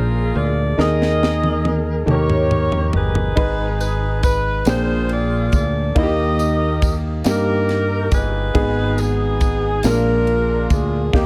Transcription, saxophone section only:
Already playing: F4 G#4 A#4
0.37 D5
0.80 G#4 A#4 D#5
2.09 G4 A#4 C#5
2.95 D#4 G#4 B4
3.81 B4
4.24 B4
4.67 F4 G#4 C5
5.11 D5
5.55 D5
5.98 G4 A#4 D#5
7.27 D#4 G4 A#4
8.14 D#4 G#4 B4
8.99 B3 D#4 G#4
9.86 D4 F4 A#4
10.72 G#4
11.16 A#3 D#4 G4

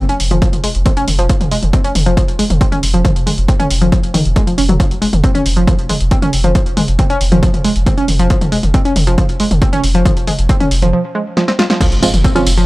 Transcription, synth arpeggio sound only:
0.09 C#4
0.31 F3
0.42 F3
0.64 G#3
0.86 C4
0.97 C#4
1.19 F3
1.30 F3
1.51 G#3
1.73 C4
1.84 C#4
2.06 F3
2.17 F3
2.39 G#3
2.61 C4
2.72 C#4
2.94 F3
3.05 F3
3.27 G#3
3.48 C4
3.60 C#4
3.81 F3
3.92 F3
4.14 D#3
4.36 G#3
4.47 F3
4.58 C#4
4.69 F#3
4.80 F3
5.02 G#3
5.24 C4
5.35 C#4
5.57 F3
5.67 F3
5.89 G#3
6.11 C4
6.22 C#4
6.44 F3
6.55 F3
6.77 G#3
6.99 C4
7.10 C#4
7.32 F3
7.43 F3
7.64 G#3
7.86 C4
7.98 C#4
8.19 F3
8.30 F3
8.52 G#3
8.74 C4
8.85 C#4
9.07 F3
9.18 F3
9.40 G#3
9.62 C4
9.73 C#4
9.95 F3
10.05 F3
10.27 G#3
10.49 C4
10.60 C#4
10.82 F3
10.93 F3
11.15 G#3
11.37 F3
11.48 C4
11.59 F4
11.70 F3
11.81 F3
12.03 G#3
12.24 C4
12.36 C#4
12.58 F3

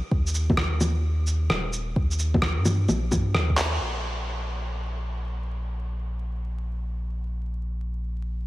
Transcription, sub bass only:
0.11 D#2
1.50 D#1
1.96 D#2
2.57 G2
2.89 A#1
3.12 G2
3.35 D#2
3.81 A#1

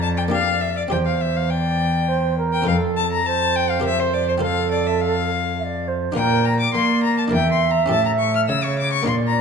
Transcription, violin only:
0.02 A5
0.17 G5
0.31 F5
0.61 E5
0.77 D5
0.91 G5
1.06 F5
1.21 E5
1.36 F5
1.50 G5
2.53 G5
2.68 F5
2.97 A5
3.12 A#5
3.26 A5
3.56 G5
3.70 F5
3.85 E5
4.00 C5
4.14 D5
4.29 C5
4.43 F5
4.72 D5
4.86 E5
5.01 F5
6.16 G5
6.45 A#5
6.60 D6
6.74 C6
7.04 A#5
7.18 A5
7.33 G5
7.52 C6
7.71 A#5
7.89 A5
8.05 A#5
8.19 C#6
8.35 F6
8.48 E6
8.63 C#6
8.79 D6
8.93 C#6
9.07 C6
9.27 A#5

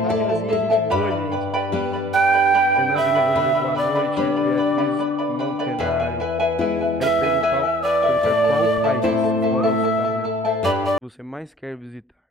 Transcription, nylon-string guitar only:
Already playing: A2
0.10 D5
0.53 E5
0.92 G2
1.72 G3 B3 D4
3.36 D3
4.17 G3 B3 D4
5.79 E2
6.58 G#3 B3 E4
8.23 A2
9.03 A3 C4 E4
10.63 G2

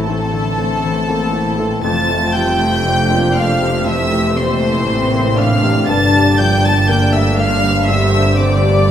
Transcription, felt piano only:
Already playing: E3 G3 A3 A#3 C4
0.09 E3
0.34 D3
0.59 A3
0.85 C4
1.10 A#3
1.35 C4
1.59 E3
1.84 F2
2.11 A3
2.34 G3
2.60 A3
2.86 C4
3.11 A#3
3.36 C4
3.61 C3
3.86 A3
4.12 C3
4.35 A#2
4.62 A3
4.87 C4
5.13 A#3
5.38 C4
5.63 C3
5.88 G2
6.14 G3
6.38 F3
6.63 G3
6.89 A#3
7.13 A3
7.38 A#3
7.64 D3
7.89 G3
8.15 D3
8.39 C3
8.67 G3

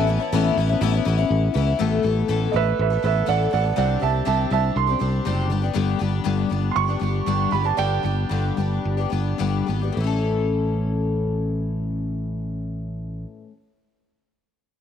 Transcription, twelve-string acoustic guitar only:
0.07 E3 B3 C#4 E4
0.19 B3 C#4 E4
0.33 A2 E3 B3 C#4 E4
0.57 E3 B3 C#4 E4
0.69 B3 C#4 E4
0.81 A2 E3 B3 C#4 E4
0.93 B3 C#4 E4
1.05 E3 B3 C#4 E4
1.17 B3 C#4 E4
1.54 E3 B3 C#4 E4
1.79 A2 E3 A3 B3 A4
2.03 E3 A3 B3 A4
2.28 A2 E3 A3 B3 A4
2.53 E3 A3 B3 A4
2.90 A3 B3 A4
3.03 E3 A3 B3 A4
3.26 A2 E3 A3 B3 A4
3.51 E3 A3 B3 A4
3.63 A3 B3 A4
3.76 C3 G3 C4 D4 G4
4.00 G3 C4 D4 G4
4.25 C3 G3 C4 D4 G4
4.50 G3 C4 D4 G4
4.87 C4 D4 G4
4.99 G3 C4 D4 G4
5.25 C3 G3 C4 D4 G4
5.50 G3 B3 D4 G4
5.62 G3 B3 D4 G4
5.73 G2 D3 G3 B3 D4 G4
5.99 G3 B3 D4 G4
6.24 G2 D3 G3 B3 D4 G4
6.50 G3 B3 D4 G4
6.88 G3 B3 D4 G4
6.99 G3 B3 D4 G4
7.26 G2 D3 G3 B3 D4 G4
7.51 G3 B3 D4 G4
7.63 G3 B3 D4 G4
7.77 G2 D3 G3 B3 D4 G4
8.03 G3 B3 D4 G4
8.29 G2 D3 G3 B3 D4 G4
8.57 G3 B3 D4 G4
8.97 G3 B3 D4 G4
9.10 G3 B3 D4 G4
9.38 G2 D3 G3 B3 D4 G4
9.66 G3 B3 D4 G4
9.81 G3 B3 D4 G4
9.92 A2
9.97 E3 A3
10.04 C#4 A4

